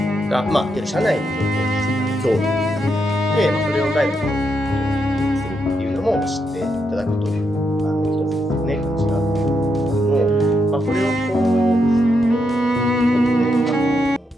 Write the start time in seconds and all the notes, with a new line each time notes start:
Already playing: G#2 F#3 G#3
0.00 D#3
0.46 F#3 G#5
0.93 D#3 F#5
0.98 C4
1.40 G#2
1.88 C3
2.34 G#2
2.40 E4
2.79 G#2 C#4
2.87 D#4
3.30 D#3
3.76 G#3
4.23 C#2
4.27 C#4
4.70 G#2
5.18 C#3
5.66 F#2
6.14 C#3 F#5
6.61 A#3 E5
7.07 G#2 D#3
7.55 D#3
8.03 G#3
8.50 C#2 E3
8.99 G#2
9.44 C#3
9.91 G#2 G#3
10.39 D#3
10.87 C4
11.32 F#2 F#3
11.36 A#3
11.82 C#3
12.30 B3 A#4
12.76 B2 D#3 F#3 B3 F#4
13.73 C#4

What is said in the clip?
が、まあ、いわゆる社内の情報発あの共有だけではなくて、まあ、それを外部にアウするっていうのもまあ知っていただくというあの一つですよねって話があったと思うんですけども、まあ、それをこうそうですねあの